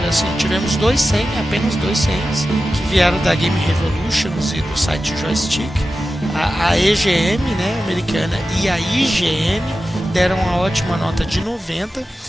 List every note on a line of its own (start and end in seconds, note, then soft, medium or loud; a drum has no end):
0.00 0.15 A2 medium
0.00 0.15 E3 medium
0.00 0.15 A3 loud
0.16 0.33 D2 loud
0.16 0.39 D3 medium
0.16 0.39 A3 medium
0.16 0.39 D4 loud
0.16 open hi-hat medium
0.40 0.55 D2 medium
0.40 0.61 D3 medium
0.40 0.61 A3 medium
0.40 0.63 D4 medium
0.63 0.79 D2 medium
0.63 0.84 D3 medium
0.63 0.84 A3 medium
0.63 0.86 D4 loud
0.63 snare loud
0.63 open hi-hat medium
0.86 1.03 D2 medium
0.86 1.07 D3 medium
0.86 1.07 A3 medium
0.86 1.09 D4 loud
0.86 kick medium
1.09 1.25 A2 medium
1.09 1.31 D3 medium
1.09 1.31 A3 medium
1.09 1.31 D4 medium
1.09 kick loud
1.09 open hi-hat medium
1.32 1.49 D2 medium
1.32 1.53 D3 medium
1.32 1.54 A3 medium
1.32 1.57 D4 loud
1.56 1.72 D2 medium
1.56 1.77 D3 medium
1.56 1.77 A3 medium
1.56 1.80 D4 medium
1.56 snare loud
1.56 open hi-hat medium
1.79 1.94 D2 medium
1.79 2.00 D3 medium
1.79 2.01 A3 medium
1.79 2.03 D4 loud
2.03 2.33 D2 loud
2.03 2.24 D3 medium
2.03 2.25 A3 medium
2.03 2.25 D4 loud
2.03 kick loud
2.03 open hi-hat medium
2.26 2.47 D3 medium
2.26 2.47 A3 medium
2.26 2.50 D4 medium
2.49 2.65 D2 medium
2.49 2.70 D3 medium
2.49 2.70 A3 medium
2.49 2.73 D4 medium
2.49 snare loud
2.49 open hi-hat medium
2.71 2.88 D2 medium
2.71 2.93 D3 medium
2.71 2.93 A3 medium
2.71 2.96 D4 medium
2.71 kick medium
2.94 3.11 D2 medium
2.94 3.17 D3 medium
2.94 3.17 A3 loud
2.94 3.17 D4 loud
2.94 kick loud
2.94 open hi-hat medium
3.18 3.35 A1 medium
3.18 3.39 D3 medium
3.18 3.40 A3 medium
3.18 3.41 D4 loud
3.41 3.58 G1 loud
3.41 3.63 G2 medium
3.41 3.64 D3 loud
3.41 3.64 G3 loud
3.41 snare medium
3.64 3.82 F1 medium
3.64 3.87 F2 medium
3.64 3.87 C3 loud
3.64 3.87 F3 loud
3.64 mid tom medium
3.77 floor tom medium
3.89 4.03 D2 medium
3.89 4.11 D3 medium
3.89 4.11 A3 medium
3.89 4.11 D4 medium
3.89 kick medium
3.89 open hi-hat medium
4.12 4.27 D2 medium
4.12 4.33 D3 medium
4.12 4.33 A3 medium
4.12 open hi-hat soft
4.35 4.50 D2 medium
4.35 4.56 D3 medium
4.35 4.56 A3 medium
4.35 snare medium
4.35 open hi-hat medium
4.58 4.73 D2 medium
4.58 4.80 D3 medium
4.58 4.80 A3 medium
4.58 4.81 D4 medium
4.58 kick medium
4.58 open hi-hat soft
4.82 4.97 D2 medium
4.82 5.03 D3 medium
4.82 5.03 A3 medium
4.82 kick loud
4.82 open hi-hat medium
5.04 5.20 D2 medium
5.04 5.27 D3 medium
5.04 5.27 A3 medium
5.04 5.27 D4 medium
5.04 open hi-hat soft
5.28 5.43 D2 medium
5.28 5.49 D3 medium
5.28 5.50 A3 medium
5.28 snare medium
5.28 open hi-hat medium
5.52 5.66 D2 medium
5.52 5.73 D3 medium
5.52 5.73 A3 medium
5.52 open hi-hat soft
5.75 5.89 D2 medium
5.75 5.97 D3 medium
5.75 5.98 A3 medium
5.75 5.98 D4 medium
5.75 kick loud
5.75 open hi-hat medium
5.98 6.13 D2 medium
5.98 6.20 D3 medium
5.98 6.20 A3 medium
5.98 open hi-hat soft
6.22 6.37 D2 medium
6.22 6.43 D3 medium
6.22 6.43 A3 medium
6.22 snare medium
6.22 open hi-hat medium
6.45 6.60 D2 medium
6.45 6.67 D3 medium
6.45 6.67 A3 medium
6.45 6.67 D4 medium
6.45 kick medium
6.45 open hi-hat soft
6.68 6.83 D2 medium
6.68 6.89 D3 medium
6.68 6.90 A3 medium
6.68 kick medium
6.68 open hi-hat medium
6.92 7.06 D2 medium
6.92 7.14 D3 medium
6.92 7.14 A3 medium
6.92 7.15 D4 medium
6.92 open hi-hat soft
7.15 7.30 D2 medium
7.15 7.36 D3 medium
7.15 7.37 A3 medium
7.15 snare medium
7.15 open hi-hat medium
7.38 7.53 A1 medium
7.38 7.61 A2 medium
7.38 7.61 E3 medium
7.38 7.61 A3 medium
7.38 kick medium
7.38 snare soft
7.38 open hi-hat soft
7.62 7.77 A1 medium
7.62 7.84 A2 medium
7.62 7.85 E3 medium
7.62 7.85 A3 medium
7.62 open hi-hat medium
7.84 7.99 A1 medium
7.84 8.06 A2 medium
7.84 8.07 E3 medium
7.84 open hi-hat soft
8.08 8.23 A1 medium
8.08 8.30 A2 medium
8.08 8.29 E3 medium
8.08 snare medium
8.08 open hi-hat medium
8.31 8.47 A1 medium
8.31 8.53 A2 medium
8.31 8.53 E3 medium
8.31 8.54 A3 loud
8.31 kick medium
8.31 open hi-hat soft
8.55 8.70 A1 medium
8.55 8.76 A2 medium
8.55 8.76 E3 medium
8.55 kick medium
8.55 open hi-hat medium
8.78 8.93 A1 medium
8.78 9.00 A2 medium
8.78 9.00 E3 medium
8.78 9.01 A3 medium
8.78 open hi-hat soft
9.01 9.16 A1 medium
9.01 9.23 A2 medium
9.01 9.23 E3 medium
9.01 snare medium
9.01 open hi-hat medium
9.24 9.40 A1 medium
9.24 9.46 A2 medium
9.24 9.46 E3 medium
9.24 open hi-hat soft
9.48 9.63 A1 medium
9.48 9.70 A2 medium
9.48 9.70 E3 medium
9.48 9.70 A3 medium
9.48 kick medium
9.48 open hi-hat medium
9.71 9.86 A1 medium
9.71 9.92 A2 medium
9.71 9.92 E3 medium
9.71 open hi-hat soft
9.94 10.08 A1 medium
9.94 10.15 A2 medium
9.94 10.16 E3 medium
9.94 snare medium
9.94 open hi-hat medium
10.17 10.33 A1 medium
10.17 10.40 A2 medium
10.17 10.40 E3 medium
10.17 10.40 A3 medium
10.17 kick medium
10.17 open hi-hat soft
10.41 10.56 A1 medium
10.41 10.62 A2 medium
10.41 10.63 E3 medium
10.41 kick loud
10.41 high tom soft
10.53 high tom soft
10.64 10.78 A1 medium
10.64 10.85 A2 medium
10.64 10.86 E3 medium
10.64 10.87 A3 medium
10.76 mid tom medium
10.87 11.01 A1 medium
10.87 11.08 A2 medium
10.87 11.08 E3 medium
10.87 snare medium
11.10 11.25 C2 medium
11.10 11.31 A2 medium
11.10 11.32 E3 medium
11.10 floor tom medium
11.23 floor tom medium
11.33 11.43 D2 medium
11.33 11.43 D3 medium
11.33 11.43 A3 medium
11.33 11.43 D4 medium
11.33 kick medium
11.33 open hi-hat medium
11.33 crash medium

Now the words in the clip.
assim, tivemos dois 100, apenas dois 100 que vieram da Game Revolutions e do site Joystick. A, a EGM, né, americana, e a IGN deram uma ótima nota de 90.